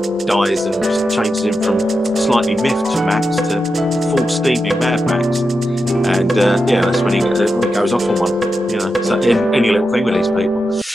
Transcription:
Already playing: tine electric piano G3 F4 A4 B4 C5
0.03 shaker
0.20 shaker
0.30 tine electric piano F4 B4, shaker
0.45 shaker
0.57 tine electric piano B4 E5, shaker
0.73 tine electric piano A4 D5, shaker
0.82 tine electric piano A3 G4 B4 D5, shaker
0.98 shaker
1.10 shaker
1.25 shaker
1.37 shaker
1.52 shaker
1.61 tine electric piano A3 G4 B4 C#5, shaker
1.79 shaker
1.89 shaker
2.05 shaker
2.14 tine electric piano A3 G4 B4, shaker
2.18 tine electric piano C#5
2.32 shaker
2.43 shaker
2.58 tine electric piano E5 A5, shaker
2.69 tine electric piano G5 C#6, shaker
2.85 tine electric piano F#5 B5, shaker
2.94 tine electric piano E3 D4 A4, shaker
2.98 tine electric piano F#5
3.11 shaker
3.23 shaker
3.37 cross-stick, shaker
3.50 shaker
3.65 shaker
3.74 tine electric piano E3 D4 A4 E5, shaker
3.92 shaker
4.02 shaker
4.17 cross-stick, shaker
4.28 shaker
4.45 shaker
4.55 shaker
4.70 cross-stick, shaker
4.80 tine electric piano E3 D4 A4, shaker
4.84 tine electric piano F#5
4.97 shaker
5.06 tine electric piano C3 A#3 F4 D5, shaker
5.23 shaker
5.35 shaker
5.50 shaker
5.62 shaker
5.77 shaker
5.86 tine electric piano C3 A#3 E4 G4, shaker
5.95 tine electric piano F4
6.04 shaker
6.14 shaker
6.30 cross-stick, shaker
6.39 tine electric piano C3 A#3 F4 E5 A5, shaker
6.49 tine electric piano F5
6.57 shaker
6.68 tine electric piano G5, shaker
6.83 cross-stick, shaker
6.92 tine electric piano C3 A#3 F4 D5 F5, cross-stick, shaker
7.10 shaker
7.19 tine electric piano G3 F4 A4 C5, shaker
7.35 shaker
7.47 shaker
7.62 cross-stick, shaker
7.74 shaker
7.90 shaker
7.99 tine electric piano G3 F4 A4 B4, shaker
8.09 tine electric piano C5
8.16 shaker
8.26 shaker
8.42 cross-stick, shaker
8.53 shaker
8.69 shaker
8.80 shaker
8.95 cross-stick, shaker
9.05 tine electric piano G3 F4 A4 C5, shaker
9.22 shaker
9.31 tine electric piano A3 G4 B4 D5
10.11 tine electric piano A3 G4 B4
10.15 tine electric piano D5

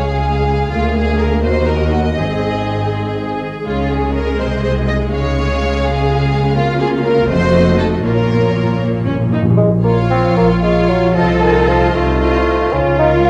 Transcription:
Already playing: cello section C#2, double bass section C#2, harp C#3 G#3 F4, viola section G#3 G#4, violin section G#4 F5
0.00 harp G#4
0.22 harp F4
0.47 harp C#4
0.71 double bass section D2, cello section D2, harp D3, viola section A#3 G#4, violin section F4
0.95 harp G#3, violin section G#4
1.19 harp F4 A#4, violin section A#4
1.43 cello section D#2, double bass section D#2, harp D#3, viola section F#4, violin section C5 D#5
1.68 harp D#4, violin section A#4
1.93 harp D#4 A#4, violin section F#4
2.17 double bass section G#1, cello section G#2, harp G#2, viola section C4 G#4, violin section G#4
2.42 harp G#3
2.67 harp D#4
2.92 harp G#4
3.16 harp D#4
3.41 harp D#3
3.66 double bass section C#2, harp C#3, cello section C#3, viola section G#3, violin section F4 C#5
3.90 harp C#4, violin section G#4
4.15 harp C#4 G#4, violin section A#4
4.40 double bass section C2, cello section C3, harp C3, violin section C5 D#5
4.64 harp G#3, violin section C5
4.88 harp D#4 G#4, violin section D#5
5.12 double bass section C#2, cello section C#3, harp C#3, viola section G#4, violin section C#5 F5
5.37 harp C#4
5.61 harp F4
5.84 violin section G#4, harp C#5
6.08 harp F4
6.32 harp G#3
6.56 harp C#3, viola section A#3 F4, violin section F4
6.80 harp C#4, violin section G#4
7.04 harp C#4 F4, violin section A#4
7.29 double bass section F1, cello section F2, harp F3, viola section A3 F#4, violin section C5 D#5
7.54 harp D#4
7.79 harp D#4 F#4, violin section A4
8.04 double bass section A#1, harp A#2, timpani A#2, cello section A#2, viola section A#3 F4, violin section A#4 C#5
8.12 timpani A#2
8.19 timpani A#2
8.26 timpani A#2
8.31 timpani A#2, harp A#3
8.41 timpani A#2
8.49 timpani A#2
8.56 timpani A#2, harp C#4
8.63 timpani A#2
8.71 timpani A#2
8.78 timpani A#2, harp A#4
8.83 timpani A#2, viola section A#3
8.92 timpani A#2
8.99 timpani A#2
9.07 timpani A#2, harp C#4, viola section C#4
9.14 timpani A#2
9.21 timpani A#2
9.28 timpani A#2, harp F3
9.33 timpani A#2, viola section D#4
9.43 timpani A#2
9.50 timpani A#2
9.57 double bass section A#1, harp A#2, bassoon G#3
9.84 bassoon A#3, harp C#4, viola section F4, violin section C#5 F5
10.10 harp F3, bassoon C4
10.37 double bass section A#1, bassoon A#3, cello section F4, harp C#5
10.63 bassoon G#3, harp C#4, viola section F4, violin section C#5 F5
10.89 harp F3, bassoon F#3
11.15 double bass section C2, harp C3, bassoon F3, viola section F4, cello section A4, violin section C5 D#5
11.42 bassoon D#3, harp C4, viola section F4, violin section C5 D#5
11.68 bassoon F3, harp D#4
11.94 double bass section C2, bassoon A3, cello section F4, harp C5
12.20 harp D#4, viola section F4, violin section C5 D#5
12.72 double bass section C#2, harp C#3, bassoon C#4, cello section F4
12.99 harp C#4, bassoon D#4, viola section F4, violin section A#4 C#5
13.25 bassoon F4, harp F4

